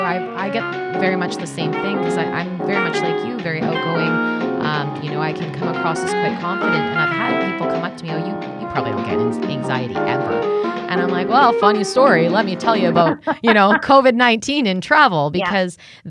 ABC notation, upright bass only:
X:1
M:3/4
L:1/8
Q:"Swing" 1/4=180
K:Ebdor
V:1 name="Upright bass" clef=bass
E,,2 D,,2 A,,,2 | B,,, z D,,2 A,,2 | G,,2 F,,2 E,,2 | B,,,2 D,,2 C,,2 |
B,,,2 F,,,2 G,,,2 | B,,,2 D,,2 E,,2 | G,,2 A,,2 B,,2 | C,2 =G,,2 =E,,2 |
[K:Fdor] F,,2 C,,2 (3E,, C,, A,,, | F,,2 G,,2 =A,,2 | A,,2 G,,2 E,,2 | C,,2 A,,,2 B,,,2 |
C,,2 B,,,2 C,,2 |]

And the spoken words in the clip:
I I get very much the same thing because I'm very much like you, very outgoing. Um, you know, I can come across as quite confident, and I've had people come up to me, "Oh, you you probably don't get anxiety ever," and I'm like, "Well, funny story. Let me tell you about you know COVID nineteen in travel because yeah.